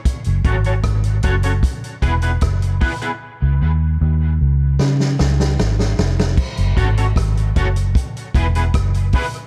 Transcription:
<<
  \new Staff \with { instrumentName = "Clean electric guitar" } { \time 4/4 \key fis \dorian \tempo 4 = 76 r8 <cis' fis' a' cis''>16 <cis' fis' a' cis''>16 r8 <cis' fis' a' cis''>16 <cis' fis' a' cis''>16 r8 <b e' gis' b'>16 <b e' gis' b'>16 r8 <b e' gis' b'>16 <b e' gis' b'>16 | r1 | r8 <cis' fis' a' cis''>16 <cis' fis' a' cis''>16 r8 <cis' fis' a' cis''>16 r8. <b e' gis' b'>16 <b e' gis' b'>16 r8 <b e' gis' b'>16 r16 | }
  \new Staff \with { instrumentName = "Fingered electric bass" } { \clef bass \time 4/4 \key fis \dorian r16 fis,,16 gis,,8 gis,,8 fis,,8 r8 e,,8 fis,,8 r8 | r16 cis,16 dis,8 dis,8 cis,8 cis8 cis,8 gis,,8 eis,,8 | r16 fis,,16 gis,,8 gis,,8 fis,,8 r8 e,,8 fis,,8 r8 | }
  \new DrumStaff \with { instrumentName = "Drums" } \drummode { \time 4/4 <hh bd>16 hh16 <hh bd>16 hh16 <hh bd ss>16 hh16 <hh bd>16 hh16 <hh bd>16 hh16 <hh bd>16 hh16 <hh bd ss>16 hh16 <hho bd>16 hh16 | r4 r4 sn16 sn16 sn16 sn16 sn16 sn16 sn16 sn16 | <cymc bd>16 hh16 <hh bd>16 hh16 <hh bd ss>16 hh16 <hh bd>16 hh16 <hh bd>16 hh16 <hh bd>16 hh16 <hh bd ss>16 hh16 <hho bd>16 hh16 | }
>>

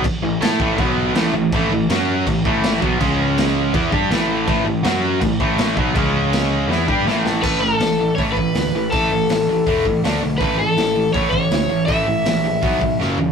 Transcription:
<<
  \new Staff \with { instrumentName = "Overdriven electric guitar" } { \time 4/4 \key a \major \tempo 4 = 162 r1 | r1 | r1 | r1 |
r1 | b'8 a'4. cis''8 b'4. | a'2. r4 | b'8 a'4. cis''8 cis''4. |
e''2. r4 | }
  \new Staff \with { instrumentName = "Distorted electric guitar" } { \clef bass \time 4/4 \key a \major r8 <a, e>8 <a e' a'>8 <a, e a>8 <b, fis b>4 <a, e a>8 <a, e>8 | <a, e a>8 <a, e>8 <fis cis' fis'>4 <a, e>8 <a, e a>4 <b, fis b>8 | <cis gis cis'>2 <e b e'>8 <g d' g'>8 <a, e a>4 | <a, e a>8 <a, e>8 <fis cis' fis'>4 <a, e>8 <a, e a>4 <b, fis b>8 |
<cis gis cis'>2 <e b e'>8 <g d' g'>8 <a, e a>4 | r1 | r1 | r1 |
r1 | }
  \new Staff \with { instrumentName = "Distorted electric guitar" } { \clef bass \time 4/4 \key a \major r8 <a, e>8 <a e' a'>8 <a, e a>8 <b, fis b>4 <a, e a>8 <a, e>8 | <a, e a>8 <a, e>8 <fis cis' fis'>4 <a, e>8 <a, e a>4 <b, fis b>8 | <cis gis cis'>2 <e b e'>8 <g d' g'>8 <a, e a>4 | <a, e a>8 <a, e>8 <fis cis' fis'>4 <a, e>8 <a, e a>4 <b, fis b>8 |
<cis gis cis'>2 <e b e'>8 <g d' g'>8 <a, e a>4 | <a, e a>8 <a, e>8 <a, e>8 <a, e>8 <a, e a>8 <a, e>8 <a, e>8 <a, e>8 | <a, e a>8 <a, e>8 <a, e>8 <a, e>8 <a, e a>8 <a, e>8 <d a d'>8 <d a>8 | <a, e a>8 <a, e>8 <a, e>8 <a, e>8 <a, e a>8 <a, e>8 <a, e>8 <a, e>8 |
<a, e a>8 <a, e>8 <a, e>8 <a, e>8 <b, fis b>8 <b, fis>8 <fis, cis fis>8 <fis, cis>8 | }
  \new Staff \with { instrumentName = "Picked electric bass" } { \clef bass \time 4/4 \key a \major r8 a,,8 a,8 a,,8 b,,4 a,,8 a,,8 | a,,8 a,,8 fis,4 a,,8 a,,4 b,,8 | cis,2 e,8 g,8 a,,4 | a,,8 a,,8 fis,4 a,,8 a,,4 b,,8 |
cis,2 e,8 g,8 a,,4 | a,,4 a,,4 a,,8 a,,8 d,8 a,,8 | a,,8 a,,8 a,,4 e,,8 a,,8 d,8 b,,8 | a,,4 a,,4 a,,8 a,,8 d,8 a,,8 |
a,,8 a,,8 bes,,4 b,,8 b,,8 fis,,8 e,,8 | }
  \new DrumStaff \with { instrumentName = "Drums" } \drummode { \time 4/4 <cymc bd>4 <cymc sn>8 bd8 <cymc bd>4 <cymc sn>4 | <cymc bd>4 <cymc sn>4 <cymc bd>8 bd8 <cymc sn>8 bd8 | <cymc bd>4 <cymc sn>4 <cymc bd>8 bd8 <cymc sn>4 | <cymc bd>4 <cymc sn>4 <cymc bd>8 bd8 <cymc sn>8 bd8 |
<cymc bd>4 <cymc sn>4 sn8 bd8 sn8 sn8 | <cymc bd>4 <hho sn>4 <hho bd>8 bd8 <hho sn>4 | <hho bd>4 <hho sn>4 <hho bd>8 bd8 <hho sn>4 | <hho bd>4 <hho sn>4 <hho bd>8 bd8 <hho sn>4 |
<hho bd>4 <hho sn>4 <hho bd>8 bd8 sn8 tomfh8 | }
>>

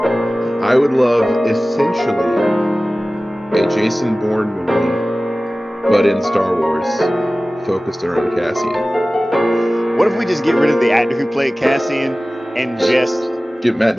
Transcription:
<<
  \new Staff \with { instrumentName = "Upright piano" } { \time 6/8 \key bes \minor \tempo 4. = 52 << { <ees'' c'''>16 r2 <des'' bes''>16 <aes' f''>16 <f' des''>16~ | <f' des''>16 r2 r8. | r2 <f'' des'''>8 <des'' bes''>16 <c'' aes''>16~ | <c'' aes''>16 r4. r16 <ees'' c'''>16 <c'' a''>16 <a' f''>16 <a' ges''>16~ |
<a' ges''>16 r2 r8. | r2. | } \\ { <bes des' aes' c''>4 r8 <bes des' aes' ees''>4 r8 | <g aes ees' f' c''>4 r8 <a ees' f' c''>4 r8 | <bes c' des' aes' c''>4 r8 <bes des' aes' des'' ees''>4 r8 | <a f' ges' ees''>4 r8 <a f' ges' a'>4 r8 |
<bes f' aes' des''>4 r8 <bes f' aes' bes' c''>4 r8 | <c' f' a' ees''>4 r8 <c' f' a' c''>4 r8 | } >> }
  \new Staff \with { instrumentName = "Upright piano" } { \clef bass \time 6/8 \key bes \minor <bes,, bes,>2. | <f,, f,>4. <f,, f,>4. | <bes,, bes,>2. | <f,, f,>2. |
<bes,, bes,>2. | <a,, a,>2. | }
>>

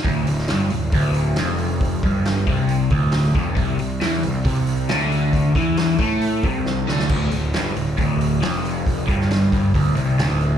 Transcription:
<<
  \new Staff \with { instrumentName = "Overdriven electric guitar" } { \clef bass \time 4/4 \key c \lydian \tempo 4 = 136 d,8 d,8 g,8 d,8 d,4 f,4~ | f,8 g,4 c4 d,4 f,8 | c8 c8 e8 c8 c4 d4~ | d8 e4 a4 c4 d8 |
d,8 d,8 g,8 d,8 d,4 f,4~ | f,8 g,4 g,8 d,8 c8 d,4 | }
  \new Staff \with { instrumentName = "Picked electric bass" } { \clef bass \time 4/4 \key c \lydian d,,8 d,,8 g,,8 d,,8 d,,4 f,,4~ | f,,8 g,,4 c,4 d,,4 f,,8 | c,8 c,8 e,8 c,8 c,4 d,4~ | d,8 e,4 a,4 c,4 d,8 |
d,,8 d,,8 g,,8 d,,8 d,,4 f,,4~ | f,,8 g,,4 g,,8 d,,8 c,8 d,,4 | }
  \new DrumStaff \with { instrumentName = "Drums" } \drummode { \time 4/4 <hho bd>8 hho16 sn16 <hho sn>8 hho8 <hho bd>8 hho8 <hho sn>8 hho8 | <hho bd>8 <hho bd>8 <hho sn>8 <hho bd>8 hho8 <hho bd>8 <hho sn>8 <hho bd>8 | <hho bd>8 hho8 <hho sn>8 hho8 <hho bd>8 hho8 <hho sn>8 hho8 | <hho bd>8 <hho bd>8 <hho sn>8 <hho bd>8 hho8 <hho bd>8 sn8 sn16 sn16 |
<cymc bd>8 hho8 <hho sn>8 hho8 <hho bd>8 hho8 <hho sn>8 hho8 | <hho bd>8 <hho bd>16 sn16 <hho sn>8 <hho bd>8 <hho bd>8 hho8 <hho sn>8 hho8 | }
>>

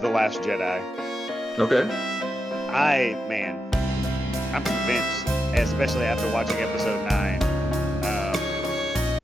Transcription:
<<
  \new Staff \with { instrumentName = "Violin" } { \time 6/8 \key c \phrygian \tempo 4. = 65 r8 bes'4 des''8 ees''4 | e''8 c''4 c''4 r8 | r4. e''4 c''8 | c''4. bes'4 r8 |
r4. des''8 des''8 ees''8 | }
  \new Staff \with { instrumentName = "Grand piano" } { \time 6/8 \key c \phrygian <bes des' f'>8 <bes des' f'>8 <bes des' f'>8 <bes des' f'>8 <bes des' f'>8 <bes des' f'>8 | <g c' e'>8 <g c' e'>8 <g c' e'>8 <g c' e'>8 <c' e'>8 <g c' e'>8 | <g c' e'>8 <g c' e'>8 <g c' e'>8 <g c' e'>8 <g c' e'>8 <g c' e'>8 | <aes bes ees'>8 <aes bes ees'>8 <aes bes ees'>8 <aes bes ees'>8 <aes bes ees'>8 <aes bes ees'>8 |
<f des' ees'>8 <f des' ees'>8 <f des' ees'>8 <f des' ees'>8 <f des' ees'>8 <f des' ees'>8 | }
  \new Staff \with { instrumentName = "Fingered electric bass" } { \clef bass \time 6/8 \key c \phrygian r2. | r2. | c,2~ c,8 des,8 | ees,2~ ees,8 c,8 |
des,2~ des,8 bes,,8 | }
  \new DrumStaff \with { instrumentName = "Drums" } \drummode { \time 6/8 r4. r4. | r4. r4. | <cymc bd>8 hh8 hh8 <hh ss>8 hh8 hh8 | <hh bd>8 hh8 hh8 <hh ss>8 hh8 <hh bd>8 |
<hh bd>8 hh8 hh8 <hh ss>8 hh8 hh8 | }
>>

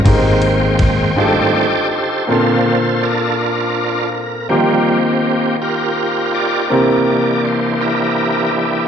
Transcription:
<<
  \new Staff \with { instrumentName = "Tonewheel organ" } { \time 6/8 \key f \minor \tempo 4. = 54 << { c''4. d''4 c''8 | \key bes \major c''4 bes'4. bes'8 | g'4. bes'4 d''8~ | d''4 c''8 bes'4 r8 | } \\ { g''4. <g' a'>4. | <f' a'>4 <d' f'>4. r8 | bes4. <f' g'>4 <g' bes'>8~ | <g' bes'>4 r8 <e' g'>4. | } >> }
  \new Staff \with { instrumentName = "Tonewheel organ" } { \time 6/8 \key f \minor <aes bes c'>4. <ees g a c'>8 r4 | \key bes \major <d bes c'>8 r2 r8 | <f g c'>8 r2 r8 | <e bes d'>2. | }
  \new Staff \with { instrumentName = "Grand piano" } { \time 6/8 \key f \minor <c' ees' g' aes' bes'>4. <d' ees' f' g' aes' a'>4. | \key bes \major <bes c' des' d' f' a'>2. | <bes c' ees' f' g'>2. | <bes c' e' g' bes'>2. | }
  \new Staff \with { instrumentName = "Grand piano" } { \clef bass \time 6/8 \key f \minor aes,4. r4. | \key bes \major bes,4. r4. | ees4. r4. | c4. r4. | }
  \new Staff \with { instrumentName = "Fingered electric bass" } { \clef bass \time 6/8 \key f \minor aes,,4. r4. | \key bes \major r2. | r2. | r2. | }
  \new DrumStaff \with { instrumentName = "Drums" } \drummode { \time 6/8 <bd cymr>8 cymr8 <bd cymr sn>8 r4. | r4. r4. | r4. r4. | r4. r4. | }
>>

